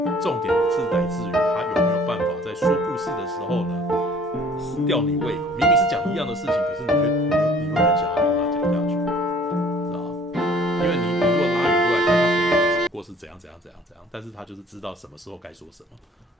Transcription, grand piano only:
\new Staff \with { instrumentName = "Grand piano" } { \time 3/4 \key f \mixolydian \tempo 4 = 70 << { r8 bes'8 c''8 ees''8 d''8 c''8 | c''4. a'4 r8 | r8 f''4 ees''8 d''8 ees''8 | f''8 d''8 c''4 r4 |
r8 c''8 d''8 f''8 ees''8 d''8 | } \\ { r2. | a'4. r4. | r2. | c''4. r4. |
r2. | } >> }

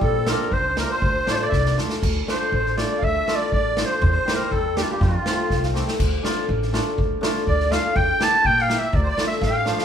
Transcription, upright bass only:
\new Staff \with { instrumentName = "Upright bass" } { \clef bass \time 2/4 \key d \minor \tempo 4 = 121 bes,,4 cis,4 | d,8 a,,8 c,8 d,8 | d,8 r8 a,,4 | d,8 r8 a,,4 |
e,8 r8 e,4 | f,8 r8 c,4 | d,8 r8 a,,4 | d,8 r8 d,4 |
e,8 r8 bes,4 | d,8 r8 a,,4 | }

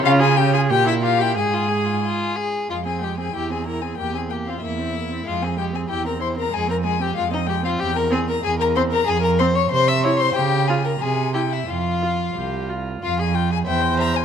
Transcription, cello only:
\new Staff \with { instrumentName = "Cello" } { \clef bass \time 2/4 \key f \minor \tempo 4 = 93 des4 bes,4 | aes,4. r8 | f,4 e,4 | e,4 e,4 |
f,4 e,4 | f,4 f,4 | e,4 e,4 | f,4 c4 |
des4 c4 | f,4 c,4 | f,4 e,4 | }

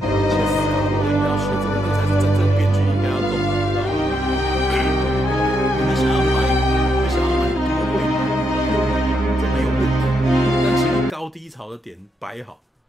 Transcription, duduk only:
\new Staff \with { instrumentName = "Duduk" } { \time 4/4 \key c \minor \tempo 4 = 65 ees'4 d'4. r8 f'4 | g'4. aes'8 g'4. f'8 | ees'2~ ees'8 r8 f'4 | }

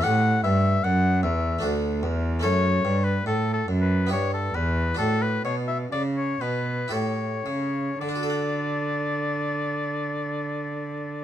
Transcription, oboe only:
\new Staff \with { instrumentName = "Oboe" } { \time 3/4 \key d \major \tempo 4 = 67 fis''8 e''8 fis''8 e''8 r4 | cis''8. b'16 \tuplet 3/2 { a'8 a'8 b'8 } cis''16 a'16 b'8 | a'16 b'16 cis''16 e''16 d''16 cis''16 b'8 cis''4 | d''2. | }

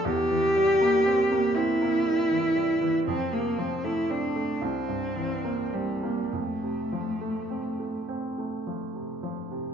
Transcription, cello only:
\new Staff \with { instrumentName = "Cello" } { \time 6/8 \key f \major \tempo 4. = 38 g'4. e'4. | c'16 bes16 c'16 e'16 d'8 c'4 g8 | a4. r4. | }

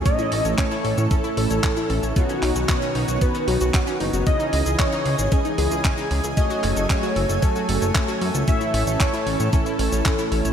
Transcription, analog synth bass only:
\new Staff \with { instrumentName = "Analog synth bass" } { \clef bass \time 4/4 \key a \lydian \tempo 4 = 114 r8 a,,16 a,,16 r8 a,,16 a,16 r8 a,,16 a,,16 r8 a,,16 a,,16 | r8 b,,16 b,,16 r8 b,,16 b,,16 r8 b,,16 b,,16 r8 fis,,16 fis,,16 | r8 cis,16 cis,16 r8 cis,16 gis,,16 r8 cis,16 cis,16 r8 cis,16 cis,16 | r8 fis,,16 fis,,16 r8 fis,,16 fis,,16 r8 fis,,16 fis,,16 r8 fis,16 cis,16 |
r8 a,,16 a,,16 r8 a,,16 a,16 r8 a,,16 a,,16 r8 a,,16 a,,16 | }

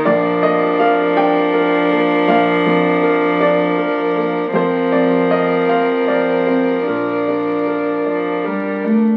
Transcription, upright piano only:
\new Staff \with { instrumentName = "Upright piano" } { \time 6/8 \key bes \major \tempo 4. = 53 << { d''8 ees''8 f''8 g''4. | f''4. d''4. | c''8 d''8 ees''8 f''8 d''8 c''8 | bes'4. r4. | } \\ { bes,,8 bes8 bes'8 d'8 bes'8 bes8 | bes,,8 f,8 bes'8 d'8 bes'8 bes8 | f,8 c'8 bes'8 c''8 bes'8 c'8 | bes,8 d'8 bes'8 d''8 bes'8 d'8 | } >> }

